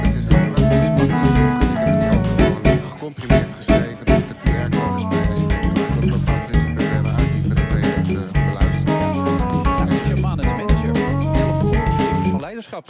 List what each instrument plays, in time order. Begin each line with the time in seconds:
Already playing: fingered electric bass A1
0.05 clean electric guitar C#3, reed electric piano C#5, kick, closed hi-hat, high conga, claves
0.30 fingered electric bass F#1, clean electric guitar D#3 A3 C#4 G#4, bass clarinet F#3, reed electric piano A3 D#4 G#4, kick, closed hi-hat, low conga
0.34 trumpet F#4
0.44 claves
0.57 fingered electric bass C#2, clean electric guitar C#3, bass clarinet A3, trumpet A4, kick, snare, closed hi-hat, high conga
0.71 clean electric guitar A3 C#4 G#4, snare
0.82 clean electric guitar D#3, closed hi-hat, claves
0.96 fingered electric bass F#1, bass clarinet C#4, trumpet C#5, snare, closed hi-hat, high conga
1.09 clean electric guitar D#3 E3 A3 C#4 G#4, bass clarinet B3, trumpet B4, open hi-hat, high conga
1.22 fingered electric bass C#2, snare, low conga
1.35 clean electric guitar C#3 D#3 A3 C#4 G#4, reed electric piano A3 D#4 A4, kick, closed hi-hat, claves
1.49 closed hi-hat
1.60 fingered electric bass F#2, clean electric guitar D#3, reed electric piano A3 D#4 G#4, kick, snare, closed hi-hat
1.74 clean electric guitar A3 C#4 G#4, bass clarinet A3, trumpet A4, muted fingered electric bass stroke, closed hi-hat
1.86 fingered electric bass F#2, clean electric guitar C#3, reed electric piano A3 D#4 G#4, closed hi-hat, high conga, low conga, claves
2.00 fingered electric bass A1, clean electric guitar A3 C#4, snare, closed hi-hat
2.12 clean electric guitar C#3, bass clarinet F#3, trumpet F#4, kick, closed hi-hat, high conga, claves
2.26 snare
2.38 fingered electric bass F#1, clean electric guitar C#3 D#3 F#3 C#4 D#4 F#4, bass clarinet A3, reed electric piano C#4 D#4 F#4, trumpet A4, kick, snare, high conga, claves
2.65 fingered electric bass F#1, clean electric guitar C#3 D#3 F#3 C#4 D#4 F#4, bass clarinet A3, reed electric piano C#4 D#4 F#4, trumpet A4, kick, snare, high conga, claves
3.30 fingered electric bass F#1, clean electric guitar C#3 D#3 F#3 C#4 D#4 F#4, bass clarinet A3, reed electric piano C#4 D#4 F#4, trumpet A4, kick, snare, high conga, claves
3.68 fingered electric bass F#1, clean electric guitar C#3 D#3 F#3 C#4 D#4 F#4, bass clarinet A3, reed electric piano C#4 D#4 F#4, trumpet A4, kick, snare, high conga, claves
4.07 fingered electric bass F#1, clean electric guitar C#3 D#3 F#3 C#4 D#4 F#4, bass clarinet A3, reed electric piano C#4 D#4 F#4, trumpet A4, kick, snare, high conga, claves
4.46 fingered electric bass F#1, clean electric guitar C#3 D#3 A3 C#4 G#4, kick, closed hi-hat, high conga, low conga
4.60 claves
4.71 clean electric guitar D#3 A3 C#4 G#4, trombone B3, snare, closed hi-hat, high conga
4.85 fingered electric bass F#2, muted clean electric guitar stroke, closed hi-hat
4.98 trombone A3, closed hi-hat, high conga, claves
5.11 clean electric guitar E3 A3 C#4 G#4, snare
5.24 trombone G#3, kick, closed hi-hat
5.37 clean electric guitar D#3, snare, closed hi-hat, high conga, low conga
5.50 clean electric guitar D#3 A3 C#4 G#4, trombone A3, kick, closed hi-hat, high conga, claves
5.63 fingered electric bass F#2, clean electric guitar E3, kick
5.76 clean electric guitar D#3 A3 C#4 G#4, snare, closed hi-hat, high conga
5.89 fingered electric bass C#2, snare, closed hi-hat, low conga
6.02 clean electric guitar F#3, closed hi-hat, high conga, claves
6.15 fingered electric bass F#1
6.27 fingered electric bass F#1, clean electric guitar C#3 D#3 A3 C#4 G#4, kick, closed hi-hat, claves
6.41 closed hi-hat
6.53 fingered electric bass D#2, clean electric guitar C#3 D#3 C#4 G#4, muted clean electric guitar stroke, kick, closed hi-hat, high conga, low conga
6.68 claves
6.79 clean electric guitar D#3 A3 C#4 G#4, snare, closed hi-hat, high conga
6.92 fingered electric bass F#1, clean electric guitar C#3, closed hi-hat
7.05 closed hi-hat, high conga, claves
7.18 clean electric guitar E3 A3 C#4 G#4, kick, snare
7.31 open hi-hat
7.44 clean electric guitar D#3, high conga, low conga
7.56 clean electric guitar D#3 A3 C#4 G#4, kick, closed hi-hat, high conga, claves
7.70 fingered electric bass F#1, clean electric guitar E3, kick
7.82 clean electric guitar D#3 A3 C#4 G#4, snare, closed hi-hat, high conga
7.96 fingered electric bass F#2, closed hi-hat, low conga
8.09 clean electric guitar F#3, closed hi-hat, high conga, claves
8.34 fingered electric bass F#1, clean electric guitar C#3 D#3 A3 C#4 G#4, kick, closed hi-hat, claves
8.48 closed hi-hat
8.60 fingered electric bass F#1, clean electric guitar C#3 D#3 A3 C#4 G#4, kick, snare, closed hi-hat, high conga, low conga
8.74 claves
8.86 clean electric guitar D#3 A3 C#4 G#4, trombone D#4, snare, closed hi-hat, high conga
9.00 fingered electric bass F#2, clean electric guitar C#3, snare, closed hi-hat
9.13 trombone C#4, snare, closed hi-hat, high conga, claves
9.26 clean electric guitar E3 A3 C#4 G#4, snare
9.39 trombone B3, kick, closed hi-hat
9.52 clean electric guitar D#3, snare, closed hi-hat, high conga, low conga
9.64 clean electric guitar D#3 A3 C#4 G#4, trombone C#4, kick, closed hi-hat, high conga, claves
9.78 fingered electric bass F#2, clean electric guitar E3, kick
9.90 clean electric guitar D#3 A3 C#4 G#4, snare, closed hi-hat, high conga
10.04 fingered electric bass C#2, snare, closed hi-hat, low conga
10.17 clean electric guitar F#3, closed hi-hat, high conga, claves
10.30 fingered electric bass F#1
10.42 fingered electric bass F#1, clean electric guitar C#3 D#3 A3 C#4 G#4, trombone B3, kick, closed hi-hat, claves
10.57 trombone G#3, muted fingered electric bass stroke, closed hi-hat
10.68 fingered electric bass D#2, clean electric guitar C#3 D#3 A3 C#4 G#4, kick, closed hi-hat, high conga, low conga
10.73 trombone A3
10.82 trombone A#3, claves
10.95 clean electric guitar D#3 A3 C#4 G#4, trombone B3, snare, closed hi-hat, high conga
11.07 fingered electric bass F#1, trombone C#4, muted clean electric guitar stroke, closed hi-hat
11.21 trombone D#4, closed hi-hat, high conga, claves
11.34 clean electric guitar E3 A3 C#4 G#4, kick, snare
11.48 open hi-hat
11.61 clean electric guitar D#3, trombone G#4, high conga
11.73 clean electric guitar D#3 A3 C#4 G#4, trombone A4, kick, closed hi-hat, claves
11.86 fingered electric bass F#1, clean electric guitar E3, kick
11.98 clean electric guitar D#3 A3 C#4 G#4, snare, closed hi-hat, high conga
12.12 fingered electric bass F#2, snare, closed hi-hat, low conga
12.24 clean electric guitar F#3, closed hi-hat, high conga, claves